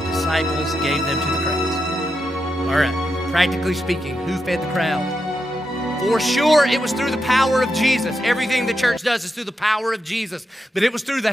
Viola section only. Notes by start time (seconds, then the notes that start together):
Already playing: F#3 C#4
0.32 F#3 C#4
0.71 F#3 C#4
1.10 F#3 C#4
1.47 F#3 C#4
1.84 F#3 C#4
2.21 F#3 C#4
2.57 F#3 C#4
2.94 F#3 C#4
3.32 F#3 C#4
3.71 F#3 C#4
4.09 F#3 C#4
4.46 F#3 D4
4.86 F#3 D4
5.28 F#3 D4
5.71 F#3 D4
6.08 F#3 D4
6.48 F#3 D4
6.87 G3 C4
7.26 G3 C4
7.64 G3 C4
8.02 G3 C4
8.44 G3 C4
8.83 G3 C4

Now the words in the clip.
disciples gave them to the crowds. All right, practically speaking, who fed the crowd? For sure, it was through the power of Jesus. Everything the church does is through the power of Jesus, but it was through the